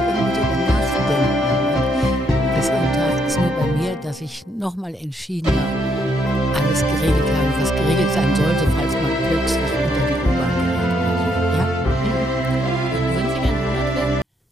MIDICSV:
0, 0, Header, 1, 13, 480
1, 0, Start_track
1, 0, Key_signature, 0, "major"
1, 0, Tempo, 530973
1, 633, Time_signature, 3, 2, 24, 8
1, 12854, End_track
2, 0, Start_track
2, 0, Title_t, "Trumpet"
2, 0, Program_c, 0, 56
2, 0, Note_on_c, 0, 79, 90
2, 1913, Note_off_c, 0, 79, 0
2, 2067, Note_on_c, 0, 79, 93
2, 3481, Note_off_c, 0, 79, 0
2, 4950, Note_on_c, 0, 72, 101
2, 7795, Note_off_c, 0, 72, 0
2, 7829, Note_on_c, 0, 72, 74
2, 9242, Note_off_c, 0, 72, 0
2, 9276, Note_on_c, 0, 77, 69
2, 10686, Note_off_c, 0, 77, 0
2, 10716, Note_on_c, 0, 76, 70
2, 12854, Note_off_c, 0, 76, 0
2, 12854, End_track
3, 0, Start_track
3, 0, Title_t, "Flute section"
3, 0, Program_c, 1, 73
3, 4943, Note_on_c, 1, 76, 102
3, 5872, Note_off_c, 1, 76, 0
3, 5909, Note_on_c, 1, 74, 83
3, 6381, Note_off_c, 1, 74, 0
3, 6400, Note_on_c, 1, 72, 72
3, 6869, Note_on_c, 1, 67, 81
3, 6877, Note_off_c, 1, 72, 0
3, 7822, Note_on_c, 1, 76, 88
3, 7831, Note_off_c, 1, 67, 0
3, 8787, Note_off_c, 1, 76, 0
3, 8787, Note_on_c, 1, 74, 80
3, 9270, Note_off_c, 1, 74, 0
3, 9272, Note_on_c, 1, 72, 76
3, 9743, Note_off_c, 1, 72, 0
3, 9744, Note_on_c, 1, 71, 76
3, 10005, Note_off_c, 1, 71, 0
3, 10219, Note_on_c, 1, 69, 70
3, 10696, Note_off_c, 1, 69, 0
3, 10710, Note_on_c, 1, 72, 77
3, 11432, Note_off_c, 1, 72, 0
3, 11436, Note_on_c, 1, 77, 72
3, 11669, Note_on_c, 1, 76, 70
3, 11674, Note_off_c, 1, 77, 0
3, 12143, Note_on_c, 1, 74, 75
3, 12151, Note_off_c, 1, 76, 0
3, 12854, Note_off_c, 1, 74, 0
3, 12854, End_track
4, 0, Start_track
4, 0, Title_t, "French horn section"
4, 0, Program_c, 2, 60
4, 0, Note_on_c, 2, 77, 109
4, 133, Note_on_c, 2, 76, 108
4, 143, Note_off_c, 2, 77, 0
4, 467, Note_off_c, 2, 76, 0
4, 614, Note_on_c, 2, 74, 125
4, 1564, Note_off_c, 2, 74, 0
4, 1583, Note_on_c, 2, 72, 114
4, 2062, Note_on_c, 2, 76, 112
4, 2068, Note_off_c, 2, 72, 0
4, 2537, Note_off_c, 2, 76, 0
4, 2541, Note_on_c, 2, 74, 107
4, 3017, Note_off_c, 2, 74, 0
4, 3025, Note_on_c, 2, 72, 94
4, 3265, Note_on_c, 2, 70, 90
4, 3269, Note_off_c, 2, 72, 0
4, 3389, Note_off_c, 2, 70, 0
4, 3401, Note_on_c, 2, 70, 74
4, 3514, Note_off_c, 2, 70, 0
4, 4946, Note_on_c, 2, 72, 86
4, 4947, Note_on_c, 2, 67, 85
4, 7793, Note_off_c, 2, 72, 0
4, 7794, Note_off_c, 2, 67, 0
4, 7827, Note_on_c, 2, 67, 62
4, 7830, Note_on_c, 2, 70, 62
4, 9241, Note_off_c, 2, 67, 0
4, 9271, Note_off_c, 2, 70, 0
4, 9286, Note_on_c, 2, 69, 54
4, 9289, Note_on_c, 2, 65, 62
4, 10720, Note_off_c, 2, 69, 0
4, 10721, Note_off_c, 2, 65, 0
4, 10721, Note_on_c, 2, 72, 57
4, 10722, Note_on_c, 2, 67, 58
4, 12854, Note_off_c, 2, 67, 0
4, 12854, Note_off_c, 2, 72, 0
4, 12854, End_track
5, 0, Start_track
5, 0, Title_t, "Violin section"
5, 0, Program_c, 3, 48
5, 128, Note_on_c, 3, 84, 78
5, 201, Note_off_c, 3, 84, 0
5, 371, Note_on_c, 3, 84, 73
5, 443, Note_off_c, 3, 84, 0
5, 609, Note_on_c, 3, 84, 83
5, 681, Note_off_c, 3, 84, 0
5, 854, Note_on_c, 3, 84, 85
5, 926, Note_off_c, 3, 84, 0
5, 1111, Note_on_c, 3, 84, 86
5, 1183, Note_off_c, 3, 84, 0
5, 1338, Note_on_c, 3, 84, 84
5, 1411, Note_off_c, 3, 84, 0
5, 1580, Note_on_c, 3, 84, 68
5, 1652, Note_off_c, 3, 84, 0
5, 1843, Note_on_c, 3, 84, 78
5, 1915, Note_off_c, 3, 84, 0
5, 2073, Note_on_c, 3, 82, 81
5, 2145, Note_off_c, 3, 82, 0
5, 2308, Note_on_c, 3, 82, 69
5, 2380, Note_off_c, 3, 82, 0
5, 2562, Note_on_c, 3, 82, 68
5, 2634, Note_off_c, 3, 82, 0
5, 2787, Note_on_c, 3, 82, 68
5, 2859, Note_off_c, 3, 82, 0
5, 3031, Note_on_c, 3, 82, 62
5, 3104, Note_off_c, 3, 82, 0
5, 3259, Note_on_c, 3, 82, 57
5, 3331, Note_off_c, 3, 82, 0
5, 4957, Note_on_c, 3, 64, 94
5, 5178, Note_off_c, 3, 64, 0
5, 5205, Note_on_c, 3, 67, 57
5, 5439, Note_off_c, 3, 67, 0
5, 5447, Note_on_c, 3, 64, 59
5, 5680, Note_off_c, 3, 64, 0
5, 5693, Note_on_c, 3, 67, 62
5, 5923, Note_off_c, 3, 67, 0
5, 5924, Note_on_c, 3, 64, 57
5, 6142, Note_off_c, 3, 64, 0
5, 6154, Note_on_c, 3, 67, 56
5, 6389, Note_on_c, 3, 64, 62
5, 6393, Note_off_c, 3, 67, 0
5, 6631, Note_off_c, 3, 64, 0
5, 6636, Note_on_c, 3, 67, 59
5, 6874, Note_off_c, 3, 67, 0
5, 6879, Note_on_c, 3, 64, 62
5, 7099, Note_off_c, 3, 64, 0
5, 7125, Note_on_c, 3, 67, 57
5, 7359, Note_off_c, 3, 67, 0
5, 7361, Note_on_c, 3, 64, 53
5, 7597, Note_off_c, 3, 64, 0
5, 7617, Note_on_c, 3, 67, 59
5, 7845, Note_off_c, 3, 67, 0
5, 7854, Note_on_c, 3, 72, 59
5, 8067, Note_off_c, 3, 72, 0
5, 8094, Note_on_c, 3, 70, 61
5, 8323, Note_off_c, 3, 70, 0
5, 8323, Note_on_c, 3, 72, 57
5, 8558, Note_off_c, 3, 72, 0
5, 8567, Note_on_c, 3, 70, 55
5, 8791, Note_on_c, 3, 72, 51
5, 8800, Note_off_c, 3, 70, 0
5, 9015, Note_off_c, 3, 72, 0
5, 9031, Note_on_c, 3, 70, 55
5, 9272, Note_off_c, 3, 70, 0
5, 9276, Note_on_c, 3, 72, 60
5, 9498, Note_off_c, 3, 72, 0
5, 9506, Note_on_c, 3, 69, 60
5, 9735, Note_on_c, 3, 72, 57
5, 9750, Note_off_c, 3, 69, 0
5, 9979, Note_on_c, 3, 69, 53
5, 9984, Note_off_c, 3, 72, 0
5, 10218, Note_on_c, 3, 72, 51
5, 10226, Note_off_c, 3, 69, 0
5, 10448, Note_off_c, 3, 72, 0
5, 10455, Note_on_c, 3, 69, 52
5, 10704, Note_off_c, 3, 69, 0
5, 10721, Note_on_c, 3, 64, 60
5, 10940, Note_off_c, 3, 64, 0
5, 10944, Note_on_c, 3, 67, 54
5, 11188, Note_off_c, 3, 67, 0
5, 11201, Note_on_c, 3, 64, 54
5, 11437, Note_off_c, 3, 64, 0
5, 11447, Note_on_c, 3, 67, 55
5, 11680, Note_off_c, 3, 67, 0
5, 11691, Note_on_c, 3, 64, 48
5, 11906, Note_off_c, 3, 64, 0
5, 11930, Note_on_c, 3, 67, 54
5, 12160, Note_on_c, 3, 64, 56
5, 12161, Note_off_c, 3, 67, 0
5, 12396, Note_off_c, 3, 64, 0
5, 12400, Note_on_c, 3, 67, 53
5, 12636, Note_off_c, 3, 67, 0
5, 12636, Note_on_c, 3, 64, 50
5, 12854, Note_off_c, 3, 64, 0
5, 12854, End_track
6, 0, Start_track
6, 0, Title_t, "String section"
6, 0, Program_c, 4, 48
6, 0, Note_on_c, 4, 60, 89
6, 0, Note_on_c, 4, 67, 94
6, 0, Note_on_c, 4, 72, 94
6, 0, Note_on_c, 4, 76, 94
6, 2033, Note_off_c, 4, 72, 0
6, 2061, Note_on_c, 4, 72, 100
6, 2070, Note_on_c, 4, 70, 92
6, 2072, Note_off_c, 4, 76, 0
6, 3506, Note_off_c, 4, 60, 0
6, 3507, Note_off_c, 4, 72, 0
6, 3509, Note_off_c, 4, 67, 0
6, 3512, Note_off_c, 4, 70, 0
6, 4939, Note_on_c, 4, 72, 96
6, 4940, Note_on_c, 4, 67, 100
6, 4942, Note_on_c, 4, 60, 95
6, 7790, Note_off_c, 4, 72, 0
6, 7817, Note_on_c, 4, 70, 70
6, 9230, Note_off_c, 4, 67, 0
6, 9231, Note_off_c, 4, 60, 0
6, 9248, Note_on_c, 4, 65, 71
6, 9249, Note_on_c, 4, 69, 70
6, 9254, Note_on_c, 4, 57, 70
6, 9265, Note_off_c, 4, 70, 0
6, 10701, Note_off_c, 4, 65, 0
6, 10701, Note_off_c, 4, 69, 0
6, 10703, Note_off_c, 4, 57, 0
6, 10705, Note_on_c, 4, 64, 77
6, 10710, Note_on_c, 4, 67, 75
6, 10710, Note_on_c, 4, 72, 78
6, 10711, Note_on_c, 4, 60, 71
6, 12854, Note_off_c, 4, 60, 0
6, 12854, Note_off_c, 4, 64, 0
6, 12854, Note_off_c, 4, 67, 0
6, 12854, Note_off_c, 4, 72, 0
6, 12854, End_track
7, 0, Start_track
7, 0, Title_t, "Violin section"
7, 0, Program_c, 5, 48
7, 137, Note_on_c, 5, 67, 74
7, 209, Note_off_c, 5, 67, 0
7, 377, Note_on_c, 5, 67, 72
7, 449, Note_off_c, 5, 67, 0
7, 617, Note_on_c, 5, 67, 84
7, 689, Note_off_c, 5, 67, 0
7, 852, Note_on_c, 5, 67, 75
7, 925, Note_off_c, 5, 67, 0
7, 1101, Note_on_c, 5, 67, 80
7, 1174, Note_off_c, 5, 67, 0
7, 1353, Note_on_c, 5, 67, 71
7, 1425, Note_off_c, 5, 67, 0
7, 1587, Note_on_c, 5, 67, 82
7, 1660, Note_off_c, 5, 67, 0
7, 1833, Note_on_c, 5, 67, 66
7, 1905, Note_off_c, 5, 67, 0
7, 2080, Note_on_c, 5, 67, 82
7, 2153, Note_off_c, 5, 67, 0
7, 2324, Note_on_c, 5, 67, 67
7, 2396, Note_off_c, 5, 67, 0
7, 2552, Note_on_c, 5, 67, 68
7, 2624, Note_off_c, 5, 67, 0
7, 2793, Note_on_c, 5, 67, 57
7, 2865, Note_off_c, 5, 67, 0
7, 3051, Note_on_c, 5, 67, 70
7, 3124, Note_off_c, 5, 67, 0
7, 3291, Note_on_c, 5, 67, 47
7, 3364, Note_off_c, 5, 67, 0
7, 4953, Note_on_c, 5, 76, 99
7, 5877, Note_off_c, 5, 76, 0
7, 5929, Note_on_c, 5, 74, 91
7, 6390, Note_on_c, 5, 72, 78
7, 6391, Note_off_c, 5, 74, 0
7, 6862, Note_off_c, 5, 72, 0
7, 6871, Note_on_c, 5, 67, 79
7, 7832, Note_off_c, 5, 67, 0
7, 7843, Note_on_c, 5, 76, 88
7, 8779, Note_off_c, 5, 76, 0
7, 8791, Note_on_c, 5, 74, 79
7, 9272, Note_off_c, 5, 74, 0
7, 9274, Note_on_c, 5, 72, 76
7, 9744, Note_off_c, 5, 72, 0
7, 9776, Note_on_c, 5, 71, 80
7, 10235, Note_off_c, 5, 71, 0
7, 10236, Note_on_c, 5, 69, 77
7, 10714, Note_off_c, 5, 69, 0
7, 10732, Note_on_c, 5, 72, 80
7, 11428, Note_off_c, 5, 72, 0
7, 11447, Note_on_c, 5, 77, 77
7, 11680, Note_off_c, 5, 77, 0
7, 11704, Note_on_c, 5, 76, 68
7, 12168, Note_off_c, 5, 76, 0
7, 12185, Note_on_c, 5, 74, 85
7, 12854, Note_off_c, 5, 74, 0
7, 12854, End_track
8, 0, Start_track
8, 0, Title_t, "Viola section"
8, 0, Program_c, 6, 48
8, 136, Note_on_c, 6, 64, 76
8, 208, Note_off_c, 6, 64, 0
8, 376, Note_on_c, 6, 64, 70
8, 448, Note_off_c, 6, 64, 0
8, 608, Note_on_c, 6, 64, 81
8, 681, Note_off_c, 6, 64, 0
8, 857, Note_on_c, 6, 64, 73
8, 930, Note_off_c, 6, 64, 0
8, 1110, Note_on_c, 6, 64, 85
8, 1182, Note_off_c, 6, 64, 0
8, 1343, Note_on_c, 6, 64, 77
8, 1416, Note_off_c, 6, 64, 0
8, 1579, Note_on_c, 6, 64, 78
8, 1652, Note_off_c, 6, 64, 0
8, 1828, Note_on_c, 6, 64, 76
8, 1900, Note_off_c, 6, 64, 0
8, 2064, Note_on_c, 6, 60, 82
8, 2137, Note_off_c, 6, 60, 0
8, 2309, Note_on_c, 6, 60, 71
8, 2381, Note_off_c, 6, 60, 0
8, 2546, Note_on_c, 6, 60, 73
8, 2619, Note_off_c, 6, 60, 0
8, 2774, Note_on_c, 6, 60, 65
8, 2846, Note_off_c, 6, 60, 0
8, 3021, Note_on_c, 6, 60, 64
8, 3093, Note_off_c, 6, 60, 0
8, 3260, Note_on_c, 6, 60, 54
8, 3332, Note_off_c, 6, 60, 0
8, 4948, Note_on_c, 6, 67, 97
8, 5173, Note_off_c, 6, 67, 0
8, 5186, Note_on_c, 6, 69, 68
8, 5414, Note_on_c, 6, 67, 77
8, 5430, Note_off_c, 6, 69, 0
8, 5660, Note_on_c, 6, 72, 83
8, 5663, Note_off_c, 6, 67, 0
8, 6377, Note_on_c, 6, 69, 75
8, 6386, Note_off_c, 6, 72, 0
8, 6620, Note_off_c, 6, 69, 0
8, 6622, Note_on_c, 6, 67, 61
8, 7346, Note_on_c, 6, 65, 65
8, 7348, Note_off_c, 6, 67, 0
8, 7589, Note_off_c, 6, 65, 0
8, 7590, Note_on_c, 6, 64, 66
8, 8298, Note_on_c, 6, 67, 66
8, 8311, Note_off_c, 6, 64, 0
8, 8538, Note_on_c, 6, 69, 71
8, 8545, Note_off_c, 6, 67, 0
8, 8784, Note_on_c, 6, 67, 67
8, 8786, Note_off_c, 6, 69, 0
8, 9269, Note_off_c, 6, 67, 0
8, 9272, Note_on_c, 6, 65, 68
8, 9744, Note_on_c, 6, 69, 80
8, 9752, Note_off_c, 6, 65, 0
8, 10689, Note_off_c, 6, 69, 0
8, 10710, Note_on_c, 6, 67, 67
8, 10943, Note_on_c, 6, 64, 68
8, 10951, Note_off_c, 6, 67, 0
8, 11667, Note_on_c, 6, 69, 67
8, 11668, Note_off_c, 6, 64, 0
8, 11905, Note_off_c, 6, 69, 0
8, 11908, Note_on_c, 6, 67, 57
8, 12150, Note_off_c, 6, 67, 0
8, 12151, Note_on_c, 6, 69, 61
8, 12387, Note_on_c, 6, 67, 56
8, 12392, Note_off_c, 6, 69, 0
8, 12614, Note_off_c, 6, 67, 0
8, 12625, Note_on_c, 6, 67, 61
8, 12854, Note_off_c, 6, 67, 0
8, 12854, End_track
9, 0, Start_track
9, 0, Title_t, "Cello section"
9, 0, Program_c, 7, 48
9, 0, Note_on_c, 7, 65, 108
9, 146, Note_on_c, 7, 64, 90
9, 152, Note_off_c, 7, 65, 0
9, 620, Note_off_c, 7, 64, 0
9, 627, Note_on_c, 7, 62, 106
9, 1571, Note_off_c, 7, 62, 0
9, 1581, Note_on_c, 7, 60, 102
9, 2064, Note_on_c, 7, 64, 110
9, 2067, Note_off_c, 7, 60, 0
9, 2539, Note_off_c, 7, 64, 0
9, 2551, Note_on_c, 7, 62, 97
9, 3022, Note_off_c, 7, 62, 0
9, 3024, Note_on_c, 7, 60, 78
9, 3264, Note_off_c, 7, 60, 0
9, 3271, Note_on_c, 7, 58, 70
9, 3372, Note_off_c, 7, 58, 0
9, 3383, Note_on_c, 7, 58, 69
9, 3505, Note_off_c, 7, 58, 0
9, 4954, Note_on_c, 7, 64, 103
9, 5877, Note_off_c, 7, 64, 0
9, 5906, Note_on_c, 7, 62, 88
9, 6389, Note_off_c, 7, 62, 0
9, 6391, Note_on_c, 7, 60, 99
9, 6862, Note_off_c, 7, 60, 0
9, 6872, Note_on_c, 7, 55, 89
9, 7826, Note_on_c, 7, 64, 100
9, 7832, Note_off_c, 7, 55, 0
9, 8770, Note_off_c, 7, 64, 0
9, 8799, Note_on_c, 7, 62, 87
9, 9276, Note_off_c, 7, 62, 0
9, 9279, Note_on_c, 7, 60, 87
9, 9747, Note_off_c, 7, 60, 0
9, 9758, Note_on_c, 7, 59, 83
9, 10236, Note_off_c, 7, 59, 0
9, 10236, Note_on_c, 7, 57, 85
9, 10711, Note_on_c, 7, 60, 90
9, 10715, Note_off_c, 7, 57, 0
9, 11417, Note_off_c, 7, 60, 0
9, 11435, Note_on_c, 7, 65, 87
9, 11674, Note_off_c, 7, 65, 0
9, 11675, Note_on_c, 7, 64, 77
9, 12154, Note_off_c, 7, 64, 0
9, 12160, Note_on_c, 7, 62, 88
9, 12854, Note_off_c, 7, 62, 0
9, 12854, End_track
10, 0, Start_track
10, 0, Title_t, "Trombone section"
10, 0, Program_c, 8, 61
10, 0, Note_on_c, 8, 48, 85
10, 0, Note_on_c, 8, 64, 89
10, 1906, Note_off_c, 8, 48, 0
10, 1906, Note_off_c, 8, 64, 0
10, 2060, Note_on_c, 8, 48, 87
10, 2065, Note_on_c, 8, 60, 93
10, 3477, Note_off_c, 8, 48, 0
10, 3509, Note_off_c, 8, 60, 0
10, 4960, Note_on_c, 8, 48, 89
10, 4962, Note_on_c, 8, 55, 91
10, 7800, Note_off_c, 8, 48, 0
10, 7801, Note_off_c, 8, 55, 0
10, 7840, Note_on_c, 8, 55, 68
10, 7845, Note_on_c, 8, 48, 65
10, 9248, Note_off_c, 8, 55, 0
10, 9280, Note_on_c, 8, 57, 65
10, 10683, Note_off_c, 8, 48, 0
10, 10688, Note_off_c, 8, 57, 0
10, 10729, Note_on_c, 8, 48, 73
10, 10729, Note_on_c, 8, 55, 67
10, 12854, Note_off_c, 8, 48, 0
10, 12854, Note_off_c, 8, 55, 0
10, 12854, End_track
11, 0, Start_track
11, 0, Title_t, "Timpani"
11, 0, Program_c, 10, 47
11, 2068, Note_on_c, 10, 48, 83
11, 2754, Note_off_c, 10, 48, 0
11, 4959, Note_on_c, 10, 48, 83
11, 5640, Note_off_c, 10, 48, 0
11, 7838, Note_on_c, 10, 48, 73
11, 8519, Note_off_c, 10, 48, 0
11, 12854, End_track
12, 0, Start_track
12, 0, Title_t, "Double bass section"
12, 0, Program_c, 11, 48
12, 159, Note_on_c, 11, 36, 90
12, 231, Note_off_c, 11, 36, 0
12, 393, Note_on_c, 11, 36, 78
12, 465, Note_off_c, 11, 36, 0
12, 633, Note_on_c, 11, 36, 91
12, 705, Note_off_c, 11, 36, 0
12, 872, Note_on_c, 11, 36, 77
12, 944, Note_off_c, 11, 36, 0
12, 1110, Note_on_c, 11, 36, 96
12, 1182, Note_off_c, 11, 36, 0
12, 1358, Note_on_c, 11, 36, 80
12, 1431, Note_off_c, 11, 36, 0
12, 1585, Note_on_c, 11, 36, 86
12, 1658, Note_off_c, 11, 36, 0
12, 1817, Note_on_c, 11, 36, 88
12, 1890, Note_off_c, 11, 36, 0
12, 2068, Note_on_c, 11, 36, 86
12, 2140, Note_off_c, 11, 36, 0
12, 2301, Note_on_c, 11, 36, 80
12, 2373, Note_off_c, 11, 36, 0
12, 2543, Note_on_c, 11, 36, 79
12, 2615, Note_off_c, 11, 36, 0
12, 2787, Note_on_c, 11, 36, 66
12, 2860, Note_off_c, 11, 36, 0
12, 3026, Note_on_c, 11, 36, 75
12, 3099, Note_off_c, 11, 36, 0
12, 3267, Note_on_c, 11, 36, 69
12, 3339, Note_off_c, 11, 36, 0
12, 4940, Note_on_c, 11, 36, 94
12, 5348, Note_off_c, 11, 36, 0
12, 5427, Note_on_c, 11, 36, 75
12, 5853, Note_off_c, 11, 36, 0
12, 5914, Note_on_c, 11, 36, 73
12, 6337, Note_off_c, 11, 36, 0
12, 6390, Note_on_c, 11, 36, 71
12, 6815, Note_off_c, 11, 36, 0
12, 6868, Note_on_c, 11, 36, 72
12, 7294, Note_off_c, 11, 36, 0
12, 7357, Note_on_c, 11, 36, 69
12, 7778, Note_off_c, 11, 36, 0
12, 7837, Note_on_c, 11, 36, 69
12, 8258, Note_off_c, 11, 36, 0
12, 8311, Note_on_c, 11, 36, 74
12, 8735, Note_off_c, 11, 36, 0
12, 8788, Note_on_c, 11, 36, 70
12, 9214, Note_off_c, 11, 36, 0
12, 9276, Note_on_c, 11, 41, 72
12, 9698, Note_off_c, 11, 41, 0
12, 9755, Note_on_c, 11, 41, 74
12, 10177, Note_off_c, 11, 41, 0
12, 10233, Note_on_c, 11, 41, 65
12, 10656, Note_off_c, 11, 41, 0
12, 10716, Note_on_c, 11, 36, 65
12, 11138, Note_off_c, 11, 36, 0
12, 11200, Note_on_c, 11, 36, 71
12, 11620, Note_off_c, 11, 36, 0
12, 11674, Note_on_c, 11, 36, 59
12, 12097, Note_off_c, 11, 36, 0
12, 12157, Note_on_c, 11, 36, 65
12, 12579, Note_off_c, 11, 36, 0
12, 12633, Note_on_c, 11, 36, 69
12, 12854, Note_off_c, 11, 36, 0
12, 12854, End_track
13, 0, Start_track
13, 0, Title_t, "Taiko and cinematic ensemble drums"
13, 385, Note_on_c, 9, 47, 51
13, 476, Note_off_c, 9, 47, 0
13, 621, Note_on_c, 9, 41, 101
13, 711, Note_off_c, 9, 41, 0
13, 1828, Note_on_c, 9, 47, 53
13, 1919, Note_off_c, 9, 47, 0
13, 2065, Note_on_c, 9, 41, 113
13, 2156, Note_off_c, 9, 41, 0
13, 3264, Note_on_c, 9, 47, 51
13, 3355, Note_off_c, 9, 47, 0
13, 4951, Note_on_c, 9, 41, 102
13, 5042, Note_off_c, 9, 41, 0
13, 6155, Note_on_c, 9, 47, 45
13, 6245, Note_off_c, 9, 47, 0
13, 6391, Note_on_c, 9, 41, 100
13, 6481, Note_off_c, 9, 41, 0
13, 7593, Note_on_c, 9, 47, 44
13, 7683, Note_off_c, 9, 47, 0
13, 7832, Note_on_c, 9, 41, 95
13, 7922, Note_off_c, 9, 41, 0
13, 9034, Note_on_c, 9, 47, 42
13, 9125, Note_off_c, 9, 47, 0
13, 9267, Note_on_c, 9, 41, 93
13, 9358, Note_off_c, 9, 41, 0
13, 10478, Note_on_c, 9, 47, 46
13, 10568, Note_off_c, 9, 47, 0
13, 10714, Note_on_c, 9, 41, 93
13, 10805, Note_off_c, 9, 41, 0
13, 12154, Note_on_c, 9, 41, 85
13, 12244, Note_off_c, 9, 41, 0
13, 12854, End_track
0, 0, End_of_file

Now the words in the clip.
irgendwie darüber nachdenken. Und das Resultat ist nur bei mir, dass ich nochmal entschiedener alles geregelt habe, was geregelt sein sollte, falls man plötzlich unter die U-Bahn gerät oder so. Ja? Mhm. Würden Sie gern 100 werden?